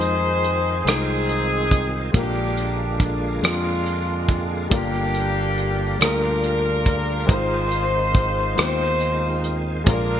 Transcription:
Already playing: fingered electric bass F2, tonewheel organ D#3 G#3 C4 F4, upright piano G#3 C4 D#4 F4 C5, saxophone section D#4 G#4 C5
0.01 closed hi-hat
0.44 closed hi-hat
0.83 fingered electric bass C2, upright piano G#3 C4 D#4 F4 C5, closed hi-hat
0.88 saxophone section C4 D#4 G#4, cross-stick
1.29 closed hi-hat
1.71 kick, closed hi-hat
2.12 fingered electric bass A#1, upright piano A#2 G#3 A#3 C#4 F4, tonewheel organ D3 G#3 A#3 F4, saxophone section D4, kick, closed hi-hat
2.16 saxophone section G4, upright piano A#4
2.21 upright piano D4
2.57 closed hi-hat
3.00 kick, closed hi-hat
3.41 fingered electric bass F2, upright piano G#3 A#3 D4 F4, saxophone section G#3 D4, cross-stick, closed hi-hat
3.45 saxophone section F4, upright piano G4
3.86 closed hi-hat
4.29 kick, closed hi-hat
4.69 fingered electric bass G1, upright piano G2 G3 A#3 D4 F4 A#4, tonewheel organ D3 G3 A#3 F4, kick, closed hi-hat
4.73 saxophone section A#3 D4 G4
5.14 closed hi-hat
5.58 closed hi-hat
5.97 fingered electric bass D2, upright piano G3 A#3 D4 F4, closed hi-hat
6.01 saxophone section D4 F4 A#4, upright piano G#4, cross-stick
6.08 upright piano A#4
6.43 closed hi-hat
6.86 kick, closed hi-hat
7.26 fingered electric bass G#1, upright piano G#2 G#3 C4 D#4 F4 C5, tonewheel organ D#3 G#3 C4 F4, kick, closed hi-hat
7.30 saxophone section D#4 F4 C5
7.71 closed hi-hat
8.15 kick, closed hi-hat
8.55 fingered electric bass D#2, upright piano G#3 B3 D#4 F4 G4, closed hi-hat
8.59 upright piano C4, saxophone section D#4 F4 C5, cross-stick
9.00 closed hi-hat
9.44 closed hi-hat
9.84 fingered electric bass A#1, upright piano A#2 G#3 A#3 C4 F4, tonewheel organ D3 G#3 A#3 F4, saxophone section D4, kick, closed hi-hat
9.88 saxophone section F4 A#4, upright piano A#4
9.93 upright piano D4

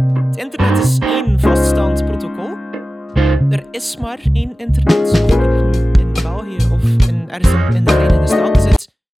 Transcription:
Already playing: upright piano A#3 C4 D#4 G4 B4 C5 D5
0.00 fingered electric bass C3
0.16 muted clean electric guitar stroke
0.59 fingered electric bass G2, clean electric guitar A#3 D#4 G4 C5
0.84 fingered electric bass C3
1.02 clean electric guitar A#3 D#4 G4 C5, muted fingered electric bass stroke
1.27 fingered electric bass C2
1.43 fingered electric bass C#2, upright piano G#3 C#4 D#4 F4 C5
2.73 muted clean electric guitar stroke
3.16 fingered electric bass C#2, clean electric guitar G#3 D#4 F4 C5
3.41 fingered electric bass C#3
4.02 muted fingered electric bass stroke
4.25 fingered electric bass C#2
4.44 muted fingered electric bass stroke
4.69 fingered electric bass C#2
4.87 upright piano G#3 C#4 D#4 F4 G#4, snare
5.12 fingered electric bass A1, snare
5.29 upright piano A#3 C#4 F4 G#4 B4, kick, closed hi-hat
5.39 upright piano C5
5.74 closed hi-hat
5.95 kick
6.15 cross-stick, closed hi-hat
6.59 fingered electric bass A#1, closed hi-hat
6.83 fingered electric bass A#2, cross-stick
7.00 muted clean electric guitar stroke, kick, closed hi-hat
7.44 fingered electric bass F2, clean electric guitar C#4 F4 G#4 C#5, kick, closed hi-hat
7.68 fingered electric bass A#2, cross-stick
7.87 fingered electric bass D2, upright piano A3 D4 D#4 F#4 C5, clean electric guitar D#4 F#4 C5 D5, cross-stick, closed hi-hat
8.10 fingered electric bass D2, kick
8.30 upright piano A3 D4 D#4 F#4 D#5, closed hi-hat
8.55 fingered electric bass F#1, kick, cross-stick
8.72 fingered electric bass G1, upright piano A3 D4, kick, closed hi-hat

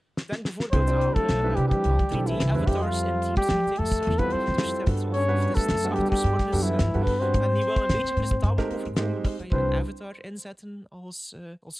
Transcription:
0.17 snare
0.32 snare
0.45 snare
0.60 snare
0.72 upright bass C2, grand piano G3 C4 D4 E4 B4, trombone C4, trumpet C5, kick, closed hi-hat
0.87 grand piano G3 C4 D4 E4 D5, closed hi-hat
1.01 closed hi-hat
1.14 trombone A3, trumpet A4, muted upright bass stroke, kick, closed hi-hat
1.29 upright bass B1, snare, closed hi-hat
1.43 grand piano G3 C4 D4 E4 B4
1.55 upright bass C3, trombone G3, trumpet G4, closed hi-hat
1.68 trombone G3, trumpet G4, kick, closed hi-hat
1.84 upright bass C2, closed hi-hat
1.99 kick, closed hi-hat
2.12 upright bass B1, grand piano G3 C4 D4 E4 A4, closed hi-hat
2.27 trombone E3, trumpet E4
2.40 upright bass C2, snare, closed hi-hat
2.55 upright bass E2, grand piano G3 C4 D4 E4 B4, closed hi-hat
2.67 upright bass F2, trombone G3, grand piano G3 C4 F4 A4 E5, trumpet G4, kick, open hi-hat
2.82 trombone F3, trumpet F4, closed hi-hat
2.94 closed hi-hat
3.22 closed hi-hat
3.36 trombone G3, trumpet G4, kick, closed hi-hat
3.48 upright bass F3, snare, closed hi-hat
3.63 muted upright bass stroke, closed hi-hat
3.76 upright bass F2, trombone A3, trumpet A4, closed hi-hat
3.92 kick
4.03 closed hi-hat
4.07 upright bass E2
4.18 grand piano G3 C4 E4 F4 A4, trombone B3, trumpet B4, kick, closed hi-hat
4.30 trumpet C5, muted upright bass stroke, closed hi-hat
4.34 trombone C4
4.46 upright bass F2, snare, closed hi-hat
4.58 grand piano G3 C4 E4 F4 A4, snare, closed hi-hat
4.86 upright bass G2, grand piano G3 B3 D4 F#4 A4, kick, open hi-hat
5.00 closed hi-hat
5.13 trombone C#4, trumpet C#5, closed hi-hat
5.28 grand piano G3 B3 D4 F#4 B4, closed hi-hat
5.42 closed hi-hat
5.55 trombone A3, trumpet A4, muted upright bass stroke, kick, closed hi-hat
5.68 upright bass F#2, snare, closed hi-hat
5.84 grand piano G3 B3 D4 F#4 A4
5.94 trombone G3, trumpet G4, closed hi-hat
5.98 upright bass G3
6.10 trombone G3, trumpet G4, kick, closed hi-hat
6.24 upright bass G2, closed hi-hat
6.39 kick, snare, closed hi-hat
6.52 upright bass F#2, grand piano G3 B3 D4 F#4 A4, closed hi-hat
6.63 trombone E3, trumpet E4
6.79 upright bass G2, snare, closed hi-hat
6.94 upright bass G2, grand piano G3 B3 D4 F#4 A4, closed hi-hat
7.03 trombone B3, trumpet B4, kick
7.07 open hi-hat
7.19 grand piano G3 B3 D4 F#4 B4, trombone C4, trumpet C5, closed hi-hat
7.34 upright bass G#2, kick, closed hi-hat
7.61 closed hi-hat
7.76 kick, closed hi-hat
7.89 upright bass G#2, snare, closed hi-hat
8.04 muted upright bass stroke, closed hi-hat
8.17 upright bass G#2, closed hi-hat
8.31 kick
8.43 upright bass G2, closed hi-hat
8.58 grand piano G#3 C4 D#4 G4 A#4, kick, snare, closed hi-hat
8.71 muted upright bass stroke, closed hi-hat
8.85 upright bass G#2, closed hi-hat
8.96 grand piano G#3 C4 D#4 G4 C5, snare, closed hi-hat
9.24 kick, open hi-hat
9.39 muted upright bass stroke, closed hi-hat
9.52 upright bass C2, grand piano G3 C4 D4 E4 B4, trombone C4, trumpet C5, kick

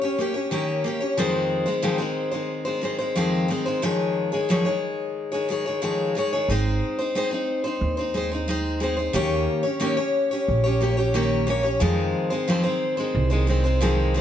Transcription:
0.01 steel-string acoustic guitar C#4 G4 C#5
0.18 steel-string acoustic guitar A#3 C#4 G4 C#5
0.34 steel-string acoustic guitar C#4 G4 C#5
0.51 steel-string acoustic guitar D#3 A#3 C#4 G4 C#5
0.84 steel-string acoustic guitar A#3 C#4 G4 C#5
1.00 steel-string acoustic guitar C#4 G4 C#5
1.17 steel-string acoustic guitar F2 D#3 F3 G#3 C4 C5
1.66 steel-string acoustic guitar D#3 G#3 C4 C5
1.82 steel-string acoustic guitar F2 D#3 F3 G#3 C4 C5
1.98 steel-string acoustic guitar D#3 G#3 C4 C5
2.31 steel-string acoustic guitar D#3 G#3 C4 C5
2.65 steel-string acoustic guitar D#3 G#3 C4 C5
2.81 steel-string acoustic guitar D#3 G#3 C4 C5
2.98 steel-string acoustic guitar D#3 G#3 C4 C5
3.15 steel-string acoustic guitar F2 D#3 F3 G#3 C4 C5
3.48 steel-string acoustic guitar D#3 G#3 C4 C5
3.66 steel-string acoustic guitar D#3 G#3 C4 C5
3.82 steel-string acoustic guitar F2 D#3 F3 G#3 G#4 C#5
4.32 steel-string acoustic guitar D#3 G#3 G#4 C#5
4.49 steel-string acoustic guitar F2 D#3 F3 G#3 G#4 C#5
4.65 steel-string acoustic guitar D#3 G#3 G#4 C#5
5.32 steel-string acoustic guitar D#3 G#3 G#4 C#5
5.49 steel-string acoustic guitar D#3 G#3 G#4 C#5
5.66 steel-string acoustic guitar D#3 G#3 G#4 C#5
5.82 steel-string acoustic guitar F2 D#3 F3 G#3 G#4 C#5
6.15 steel-string acoustic guitar D#3 G#3 G#4 C#5
6.33 steel-string acoustic guitar D#3 G#3 G#4 C#5
6.48 upright bass G#1, steel-string acoustic guitar G#3 C4 D#4 C5
6.99 steel-string acoustic guitar C4 D#4 C5
7.15 steel-string acoustic guitar G#3 C4 D#4 C5
7.31 steel-string acoustic guitar C4 D#4 C5
7.64 steel-string acoustic guitar C4 D#4 C5
7.81 upright bass D#2
7.97 steel-string acoustic guitar C4 D#4 C5
8.14 steel-string acoustic guitar G#3 C4 D#4 C5
8.31 steel-string acoustic guitar C4 D#4 C5
8.48 steel-string acoustic guitar G#3 C4 D#4 C5
8.80 steel-string acoustic guitar G#3 C4 D#4 C5
8.97 steel-string acoustic guitar C4 D#4 C5
9.13 upright bass D#2, steel-string acoustic guitar D#3 A#3 C#4 G4 C#5
9.63 steel-string acoustic guitar C#4 G4 C#5
9.80 steel-string acoustic guitar D#3 A#3 C#4 G4 C#5
9.97 steel-string acoustic guitar C#4 G4 C#5
10.31 steel-string acoustic guitar C#4 G4 C#5
10.48 upright bass A#1
10.64 steel-string acoustic guitar C#4 G4 C#5
10.80 steel-string acoustic guitar A#3 C#4 G4 C#5
10.97 steel-string acoustic guitar C#4 G4 C#5
11.14 steel-string acoustic guitar D#3 A#3 C#4 G4 C#5
11.47 steel-string acoustic guitar A#3 C#4 G4 C#5
11.63 steel-string acoustic guitar C#4 G4 C#5
11.80 steel-string acoustic guitar F2 D#3 F3 G#3 C4 C5, upright bass F2
12.30 steel-string acoustic guitar D#3 G#3 C4 C5
12.48 steel-string acoustic guitar F2 D#3 F3 G#3 C4 C5
12.63 steel-string acoustic guitar D#3 G#3 C4 C5
12.97 steel-string acoustic guitar D#3 G#3 C4 C5
13.15 upright bass C2
13.30 steel-string acoustic guitar D#3 G#3 C4 C5
13.47 steel-string acoustic guitar D#3 G#3 C4 C5
13.64 steel-string acoustic guitar D#3 G#3 C4 C5
13.81 steel-string acoustic guitar F2 D#3 F3 G#3 C4 C5
14.14 steel-string acoustic guitar D#3 G#3 C4 C5

